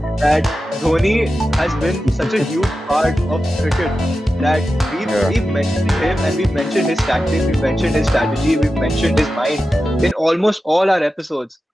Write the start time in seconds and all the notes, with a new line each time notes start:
Already playing: A1 A3 C#4 E4 C#5 B5
0.04 E4
0.18 open hi-hat
0.31 E2, closed hi-hat
0.44 E4, kick, clap, closed hi-hat
0.72 C#5, open hi-hat
0.85 D2 F#5, closed hi-hat
0.98 D2 A3 B3 D4 F#4 B4 D5, kick, closed hi-hat
1.13 A4
1.26 open hi-hat
1.40 D2 A5, closed hi-hat
1.54 F#5, kick, clap, closed hi-hat
1.67 A1 D6
1.80 D2 A3 B3 D4 F#4 B4 C#5, open hi-hat
1.94 closed hi-hat
2.08 B1, kick, closed hi-hat
2.22 A4, clap
2.36 open hi-hat
2.50 closed hi-hat
2.63 A4, kick, clap, closed hi-hat
2.89 C#5, muted fingered electric bass stroke, open hi-hat
3.04 D2 F#5, closed hi-hat
3.16 F2 A3 C4 F4 C5 E5, kick, closed hi-hat
3.31 C4
3.44 open hi-hat
3.58 F2 C5, closed hi-hat
3.72 A4, kick, clap, closed hi-hat
3.86 F1 F5
3.98 F2 F3 A3 C4 E4 C5, open hi-hat
4.14 closed hi-hat
4.27 F2, kick, closed hi-hat
4.40 C4
4.54 open hi-hat
4.67 C2, closed hi-hat
4.80 C4, kick, clap, closed hi-hat
5.08 E4, open hi-hat
5.22 F#2 A4, closed hi-hat
5.35 F#2 A3 C#4 E4 F#4 C#5, kick, closed hi-hat
5.49 C#4
5.63 open hi-hat
5.76 F#2 C#5, closed hi-hat
5.90 A4, kick, clap, closed hi-hat
6.04 F#1 F#5
6.17 F#2 A3 C#4 E4 F#4 C#5, open hi-hat
6.31 closed hi-hat
6.44 E2, kick, closed hi-hat
6.58 C#4, clap, open hi-hat
6.71 A3 C#4 E4 F#4 E5, open hi-hat
6.85 F#5, closed hi-hat
6.99 A4, kick, clap, closed hi-hat
7.12 E2 A3 C#4 E4 F#4 C#5
7.26 E2 B4, open hi-hat
7.40 C#2 C#5, closed hi-hat
7.52 A1 A3 C#4 E4 G#4 A4 C#5 E5 G#5, kick, closed hi-hat, high conga
7.67 E4
7.80 open hi-hat, high conga
7.94 A1 E5, closed hi-hat
8.08 C#5, kick, clap, closed hi-hat
8.22 A2 A5
8.35 A1 A3 C#4 E4 G#4 C#5, open hi-hat
8.49 closed hi-hat
8.63 A1, kick, closed hi-hat
8.76 E4, high conga
8.90 open hi-hat, low conga
9.03 E2, closed hi-hat, high conga
9.17 E4, kick, clap, closed hi-hat
9.45 C#5, open hi-hat
9.58 D2 F#5, closed hi-hat
9.71 D2 A3 B3 D4 F#4 B4 D5, kick, closed hi-hat, high conga
9.86 A4
9.99 open hi-hat, high conga